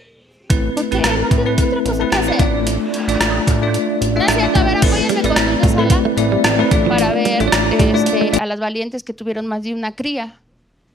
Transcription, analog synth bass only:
0.50 0.70 A1 medium
0.92 1.01 A1 medium
1.04 1.24 A1 medium
1.31 1.61 A2 medium
1.85 2.05 A1 medium
2.12 2.32 A1 loud
2.39 2.78 A1 loud
3.08 3.17 A1 medium
3.20 3.40 A1 medium
3.48 3.78 A2 medium
4.01 4.21 A1 medium
4.28 4.48 A1 loud
4.55 4.75 A1 loud
4.82 5.02 A1 medium
5.24 5.33 A1 medium
5.36 5.56 A1 medium
5.63 5.94 A2 medium
6.17 6.37 A1 loud
6.44 6.64 A1 loud
6.71 7.10 A1 loud
7.40 7.49 A1 medium
7.52 7.72 A1 loud
7.79 8.10 A2 medium
8.33 8.39 A1 medium

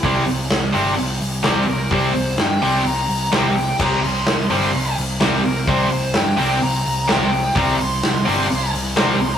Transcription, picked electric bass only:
0.03 0.23 C2 medium
0.26 0.47 C2 medium
0.49 0.70 C2 medium
0.74 0.94 G1 medium
0.99 1.18 C2 loud
1.21 1.41 C2 medium
1.44 1.64 C2 loud
1.67 1.87 C2 medium
1.91 2.11 C2 medium
2.14 2.34 C2 medium
2.37 2.58 G2 medium
2.62 2.82 C2 medium
2.85 3.05 C2 medium
3.08 3.28 C2 medium
3.32 3.72 C2 medium
3.80 3.99 C2 medium
4.04 4.23 C2 loud
4.27 4.47 C2 medium
4.50 4.70 G1 medium
4.74 4.94 C2 medium
4.98 5.17 C2 medium
5.21 5.41 C2 medium
5.45 5.65 C2 medium
5.67 5.87 C2 loud
5.92 6.12 C2 medium
6.16 6.35 G2 medium
6.38 6.58 C2 medium
6.62 6.82 C2 loud
6.86 7.06 C2 medium
7.09 7.49 C2 loud
7.56 7.76 C2 loud
7.80 8.00 C2 medium
8.03 8.23 C2 medium
8.27 8.47 G1 medium
8.51 8.71 C2 loud
8.74 8.94 C2 medium
8.98 9.17 C2 medium
9.21 9.38 C2 medium

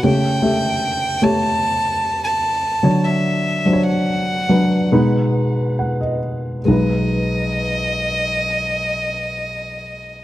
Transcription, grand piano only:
0.03 1.19 C#3 medium
0.03 0.41 A3 medium
0.03 0.41 G4 medium
0.03 0.42 C#5 medium
0.42 1.18 A3 medium
0.42 1.19 G4 medium
0.42 1.19 E5 medium
1.22 2.75 A3 medium
1.22 2.76 G4 medium
1.22 2.76 C#5 medium
2.83 4.04 D3 medium
2.83 3.62 F#3 medium
2.83 3.62 D4 medium
2.83 3.62 C#5 medium
3.66 4.46 F#3 medium
3.66 4.46 D4 soft
3.66 3.73 C5 soft
3.73 4.49 C#5 medium
4.49 4.92 F#3 medium
4.49 4.93 D4 medium
4.49 4.92 B4 medium
4.92 6.19 B2 medium
4.92 6.59 G#3 medium
4.92 6.59 D#4 medium
4.92 6.59 B4 medium
5.79 6.00 F#5 medium
6.01 6.64 D#5 medium
6.65 10.24 B1 medium
6.65 10.24 G#3 medium
6.65 10.24 D#4 medium
6.70 10.24 B4 medium

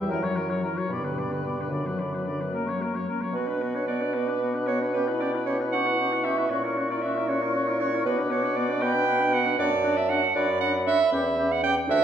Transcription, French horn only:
0.10 0.24 E3 medium
0.23 0.38 F#3 medium
0.37 0.51 E3 soft
0.50 0.62 F#3 soft
0.63 0.78 E3 soft
0.77 0.90 F#3 soft
0.90 1.04 B2 soft
1.02 1.17 D3 soft
1.16 1.32 B2 soft
1.30 1.43 D3 soft
1.44 1.60 B2 soft
1.58 1.70 D3 soft
1.71 1.87 D3 soft
1.86 2.01 F#3 soft
2.00 2.15 D3 soft
2.14 2.27 F#3 soft
2.27 2.41 D3 soft
2.40 2.53 F#3 soft
2.53 2.68 A#3 soft
2.67 2.83 F#3 soft
2.81 2.96 A#3 soft
2.94 3.07 F#3 soft
3.07 3.23 A#3 soft
3.21 3.34 F#3 soft
3.34 3.49 B3 soft
3.47 3.64 D4 soft
3.62 3.76 B3 soft
3.75 3.86 D4 soft
3.87 4.02 B3 soft
4.01 4.16 D4 soft
4.15 4.29 B3 soft
4.28 4.41 D4 soft
4.41 4.56 B3 soft
4.55 4.69 D4 soft
4.68 4.83 B3 soft
4.81 4.94 D4 soft
4.95 5.10 C#4 medium
5.08 5.23 E4 soft
5.21 5.35 C#4 soft
5.34 5.47 E4 soft
5.47 5.62 C#4 soft
5.60 5.77 E4 soft
5.75 5.89 C#4 medium
5.87 5.99 E4 soft
6.00 6.13 C#4 soft
6.12 6.26 E4 soft
6.25 6.40 C#4 soft
6.39 6.51 E4 soft
6.51 6.66 C#4 soft
6.65 6.78 E4 soft
6.77 6.92 C#4 soft
6.90 7.03 E4 soft
7.03 7.18 C#4 medium
7.17 7.30 E4 soft
7.28 7.43 C#4 medium
7.41 7.54 E4 soft
7.55 7.70 C#4 soft
7.69 7.83 E4 medium
7.82 7.95 C#4 medium
7.93 8.06 E4 medium
8.06 8.20 B3 medium
8.19 8.32 D4 medium
8.31 8.46 B3 medium
8.45 8.57 D4 soft
8.58 8.71 B3 medium
8.70 8.84 D4 soft
8.83 8.97 B3 medium
8.95 9.07 D4 medium
9.07 9.21 B3 medium
9.19 9.35 D4 medium
9.34 9.48 B3 medium
9.46 9.58 D4 medium
9.59 9.70 D4 medium
9.84 9.95 D4 medium
10.09 10.21 D4 medium
10.35 10.47 D4 medium
10.62 10.73 D4 medium
10.87 10.98 D4 medium
11.12 11.23 C#4 medium
11.37 11.49 C#4 medium
11.63 11.75 C#4 medium
11.87 11.99 D4 medium

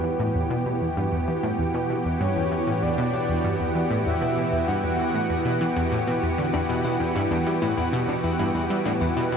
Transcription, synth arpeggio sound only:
0.04 0.09 E3 medium
0.20 0.32 A2 loud
0.35 0.40 E2 medium
0.50 0.63 B2 loud
0.66 0.78 B2 medium
0.81 0.90 E2 medium
0.97 1.05 G2 loud
1.12 1.25 E2 medium
1.28 1.33 E3 medium
1.43 1.55 A2 loud
1.59 1.64 E2 medium
1.74 1.86 B2 medium
1.90 2.02 B2 medium
2.05 2.13 E2 medium
2.21 2.29 G2 loud
2.36 2.48 E2 medium
2.52 2.56 E3 medium
2.67 2.79 A2 medium
2.82 2.87 E2 medium
2.98 3.10 B2 loud
3.13 3.26 B2 medium
3.29 3.37 E2 medium
3.44 3.52 G2 loud
3.60 3.72 E2 medium
3.75 3.80 E3 medium
3.91 4.03 A2 loud
4.06 4.11 E2 medium
4.22 4.34 B2 medium
4.37 4.49 B2 medium
4.52 4.61 E2 medium
4.68 4.76 G2 loud
4.84 4.96 E2 medium
4.99 5.04 E3 medium
5.14 5.27 A2 loud
5.30 5.35 E2 medium
5.45 5.58 B2 loud
5.61 5.66 E3 loud
5.76 5.84 E2 loud
5.92 6.00 A2 loud
6.07 6.15 B2 loud
6.23 6.31 E2 medium
6.38 6.46 D3 medium
6.54 6.59 E2 medium
6.69 6.81 B2 medium
6.85 6.97 B2 medium
7.00 7.08 E2 medium
7.16 7.24 G2 loud
7.31 7.43 E2 medium
7.47 7.55 G3 medium
7.62 7.74 A2 medium
7.78 7.82 E2 medium
7.93 8.05 B2 loud
8.08 8.20 B2 medium
8.24 8.32 E2 medium
8.39 8.47 G2 medium
8.55 8.67 E2 medium
8.70 8.78 G3 medium
8.86 8.98 A2 loud
9.01 9.06 E2 medium
9.17 9.29 B2 loud
9.32 9.37 B2 medium

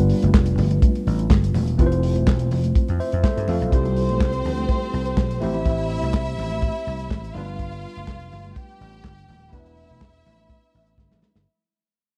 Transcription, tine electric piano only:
0.00 1.50 G3 medium
0.00 1.51 B3 medium
0.00 1.51 D4 medium
0.00 1.52 F4 medium
0.00 1.52 B4 medium
1.78 3.68 A3 medium
1.78 3.68 C4 medium
1.78 2.98 E4 medium
1.78 2.98 F4 medium
1.78 1.86 B4 medium
1.86 2.99 C5 medium
3.00 3.23 C5 medium
3.00 3.23 E5 medium
3.24 3.48 A4 medium
3.24 3.47 C5 medium
3.24 3.47 E5 medium
3.49 3.95 F4 medium
3.49 3.95 A4 medium
3.49 3.71 F5 medium
3.72 5.38 G3 medium
3.72 5.38 C4 medium
3.72 5.39 E4 medium
3.72 5.39 G4 medium
3.72 5.40 C5 medium
5.40 7.31 A3 medium
5.40 7.31 C4 medium
5.40 7.32 E4 medium
5.40 7.32 G4 medium
5.40 7.32 C5 medium
7.34 9.24 G3 medium
7.34 9.25 B3 medium
7.34 9.25 D4 medium
7.34 9.26 F4 medium
7.34 9.26 B4 medium
9.52 11.42 A3 medium
9.52 11.42 B3 medium
9.52 11.43 D4 medium
9.52 11.43 E4 medium
9.52 11.43 B4 medium

